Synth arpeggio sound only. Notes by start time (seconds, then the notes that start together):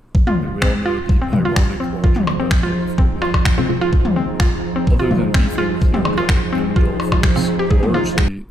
0.27 F4
0.62 C4
0.86 F4
1.22 C4
1.45 F4
1.80 C4
2.04 F4
2.40 C4
2.63 F4
2.98 C4
3.22 F4
3.58 C4
3.81 F4
4.16 C4
4.40 F4
4.76 C4
4.99 F4
5.34 C4
5.58 F4
5.94 C4
6.18 F4
6.53 C4
6.76 F4
7.12 F4
7.36 C4
7.59 G4
7.71 G#4
7.94 F4